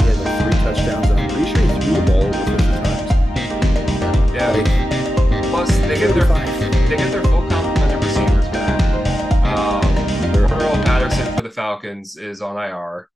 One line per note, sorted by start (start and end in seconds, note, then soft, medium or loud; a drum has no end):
0.00 0.23 G#3 medium
0.00 0.23 A#3 medium
0.00 0.23 D#4 medium
0.00 0.04 F4 medium
0.00 4.10 F4 medium
0.00 0.23 A#4 medium
0.00 4.10 D#5 medium
0.00 4.10 G5 medium
0.00 11.39 A#5 medium
0.00 kick loud
0.00 closed hi-hat medium
0.00 crash medium
0.14 closed hi-hat soft
0.24 1.13 G#3 medium
0.24 1.14 A#3 medium
0.24 1.14 D#4 medium
0.24 0.30 F4 medium
0.24 1.14 G5 loud
0.24 open hi-hat loud
0.40 0.47 C2 medium
0.40 0.46 G#4 medium
0.40 closed hi-hat medium
0.52 0.68 D#2 medium
0.52 0.62 F4 medium
0.52 kick loud
0.52 snare loud
0.52 closed hi-hat medium
0.66 0.72 C5 medium
0.78 0.86 F1 medium
0.78 open hi-hat loud
0.78 cowbell medium
0.92 closed hi-hat medium
0.92 cowbell medium
1.03 1.07 F5 medium
1.03 muted slap bass stroke soft
1.03 kick loud
1.03 closed hi-hat medium
1.16 1.25 C3 loud
1.16 2.29 G#3 medium
1.16 2.30 A#3 medium
1.16 2.30 D#4 medium
1.16 2.30 G4 medium
1.29 1.33 C4 medium
1.29 open hi-hat loud
1.43 muted slap bass stroke soft
1.43 closed hi-hat medium
1.55 1.95 C2 medium
1.55 1.66 C4 medium
1.55 kick loud
1.55 snare loud
1.55 closed hi-hat medium
1.69 1.75 A#4 medium
1.69 closed hi-hat soft
1.69 cowbell medium
1.81 open hi-hat loud
1.95 2.06 F2 medium
1.95 2.04 F4 medium
1.95 closed hi-hat medium
1.95 cowbell medium
2.07 2.11 F4 medium
2.07 muted slap bass stroke soft
2.07 kick loud
2.07 closed hi-hat medium
2.21 2.28 F1 medium
2.21 closed hi-hat soft
2.32 3.46 G#3 medium
2.32 3.47 A#3 medium
2.32 3.47 D#4 medium
2.32 2.37 F4 medium
2.32 3.47 G5 medium
2.32 open hi-hat loud
2.47 2.54 C2 medium
2.47 2.53 G#4 medium
2.47 closed hi-hat soft
2.58 2.75 D#2 medium
2.58 2.69 F4 medium
2.58 kick loud
2.58 snare loud
2.58 closed hi-hat medium
2.72 2.78 C5 medium
2.72 closed hi-hat soft
2.84 2.93 F1 medium
2.84 open hi-hat loud
2.84 cowbell medium
2.99 closed hi-hat soft
2.99 cowbell medium
3.10 3.14 F5 medium
3.10 kick loud
3.10 closed hi-hat medium
3.36 3.45 A#2 loud
3.36 3.40 C4 medium
3.36 open hi-hat loud
3.50 3.98 G#3 medium
3.50 3.98 A#3 medium
3.50 3.99 D#4 medium
3.50 3.99 G4 medium
3.50 closed hi-hat soft
3.62 3.72 C4 medium
3.62 kick loud
3.62 snare loud
3.62 closed hi-hat medium
3.76 3.82 A#4 medium
3.76 closed hi-hat soft
3.76 cowbell medium
3.88 3.96 C2 medium
3.88 open hi-hat loud
4.01 4.09 F2 medium
4.01 4.23 A#3 medium
4.01 4.23 C4 medium
4.01 4.23 D#4 medium
4.01 4.11 F4 medium
4.01 4.24 G4 loud
4.01 closed hi-hat medium
4.01 cowbell medium
4.13 4.22 C2 loud
4.13 4.18 C4 medium
4.13 8.23 C4 medium
4.13 8.23 G4 medium
4.13 11.39 D#5 medium
4.13 kick loud
4.13 closed hi-hat medium
4.28 closed hi-hat soft
4.39 5.27 A#3 medium
4.39 5.28 C4 medium
4.39 4.44 C4 medium
4.39 5.28 D#4 medium
4.39 5.28 G4 loud
4.39 open hi-hat loud
4.53 4.61 G2 medium
4.53 4.59 D#4 medium
4.53 closed hi-hat soft
4.65 4.82 A#2 medium
4.65 4.76 C4 medium
4.65 kick loud
4.65 snare loud
4.65 closed hi-hat medium
4.79 4.85 G4 medium
4.91 5.00 C3 medium
4.91 open hi-hat loud
4.91 cowbell medium
5.06 closed hi-hat soft
5.06 cowbell medium
5.17 5.21 C5 medium
5.17 muted slap bass stroke soft
5.17 kick loud
5.17 closed hi-hat medium
5.30 5.38 G2 loud
5.30 6.43 A#3 medium
5.30 6.44 C4 medium
5.30 6.44 D#4 medium
5.30 6.44 G4 medium
5.43 5.47 G3 medium
5.43 open hi-hat loud
5.57 muted slap bass stroke soft
5.57 closed hi-hat soft
5.69 6.11 G2 medium
5.69 5.79 G3 medium
5.69 kick loud
5.69 snare loud
5.69 closed hi-hat medium
5.83 5.89 F4 medium
5.83 closed hi-hat soft
5.83 cowbell medium
5.95 open hi-hat loud
6.09 6.20 C2 medium
6.09 6.18 C4 medium
6.09 closed hi-hat medium
6.09 cowbell medium
6.21 6.25 C4 medium
6.21 kick loud
6.21 closed hi-hat medium
6.35 6.42 C3 medium
6.35 closed hi-hat soft
6.46 7.60 A#3 medium
6.46 7.61 C4 medium
6.46 6.51 C4 medium
6.46 7.61 D#4 medium
6.46 7.61 G4 medium
6.46 open hi-hat loud
6.61 6.68 G2 medium
6.61 6.67 D#4 medium
6.61 closed hi-hat soft
6.72 6.89 A#2 medium
6.72 6.83 C4 medium
6.72 kick loud
6.72 snare loud
6.72 closed hi-hat medium
6.86 6.93 G4 medium
6.86 closed hi-hat soft
6.98 7.07 C3 medium
6.98 open hi-hat loud
6.98 cowbell medium
7.12 closed hi-hat soft
7.12 cowbell medium
7.24 7.29 C5 medium
7.24 kick loud
7.24 closed hi-hat medium
7.50 7.59 F2 medium
7.50 7.57 F4 medium
7.50 open hi-hat loud
7.64 8.12 A#3 medium
7.64 8.12 C4 medium
7.64 8.13 D#4 medium
7.64 8.13 G4 medium
7.64 closed hi-hat soft
7.76 7.86 G4 medium
7.76 kick loud
7.76 snare loud
7.76 closed hi-hat medium
7.90 7.96 G4 medium
7.90 closed hi-hat soft
7.90 cowbell medium
8.02 8.10 G2 medium
8.02 open hi-hat loud
8.15 8.23 C2 medium
8.15 8.37 G#3 medium
8.15 8.37 A#3 medium
8.15 8.22 C4 medium
8.15 8.37 D#4 medium
8.15 8.37 G4 medium
8.15 closed hi-hat soft
8.15 cowbell medium
8.27 8.36 F2 medium
8.27 11.39 F4 medium
8.27 8.32 F4 medium
8.27 11.39 G5 medium
8.27 kick loud
8.27 closed hi-hat medium
8.42 closed hi-hat soft
8.53 9.41 G#3 medium
8.53 9.42 A#3 medium
8.53 9.42 D#4 medium
8.53 8.58 F4 medium
8.53 9.42 G5 loud
8.53 open hi-hat loud
8.67 8.75 C2 medium
8.67 8.73 G#4 medium
8.67 closed hi-hat soft
8.79 8.96 D#2 loud
8.79 8.90 F4 medium
8.79 kick loud
8.79 snare loud
8.79 closed hi-hat medium
8.93 8.99 C5 medium
9.05 9.14 F1 medium
9.05 open hi-hat loud
9.05 cowbell medium
9.19 closed hi-hat soft
9.19 cowbell medium
9.31 9.35 F5 medium
9.31 muted slap bass stroke soft
9.31 kick loud
9.31 closed hi-hat medium
9.44 9.52 C3 loud
9.44 10.57 G#3 medium
9.44 10.57 A#3 medium
9.44 10.58 D#4 medium
9.44 10.58 G4 medium
9.57 9.61 C4 medium
9.57 open hi-hat loud
9.71 muted slap bass stroke soft
9.71 closed hi-hat soft
9.82 10.23 C2 medium
9.82 9.93 C4 medium
9.82 kick loud
9.82 snare loud
9.82 closed hi-hat medium
9.96 10.03 A#4 medium
9.96 cross-stick medium
9.96 closed hi-hat soft
9.96 cowbell medium
10.08 open hi-hat loud
10.23 10.34 F2 medium
10.23 10.31 F4 medium
10.23 closed hi-hat soft
10.23 cowbell medium
10.34 10.39 F4 medium
10.34 muted slap bass stroke soft
10.34 kick loud
10.34 closed hi-hat medium
10.48 10.56 F1 medium
10.48 closed hi-hat soft
10.59 11.39 G#3 medium
10.59 11.39 A#3 medium
10.59 11.39 D#4 medium
10.59 10.65 F4 medium
10.59 11.39 G5 medium
10.59 open hi-hat loud
10.74 10.81 C2 medium
10.74 10.80 G#4 medium
10.74 closed hi-hat soft
10.86 11.03 D#2 loud
10.86 10.96 F4 medium
10.86 kick loud
10.86 snare loud
10.86 closed hi-hat medium
11.00 11.06 C5 medium
11.00 closed hi-hat soft
11.11 11.20 F1 medium
11.11 cross-stick medium
11.11 open hi-hat loud
11.11 cowbell medium
11.26 closed hi-hat soft
11.26 cowbell medium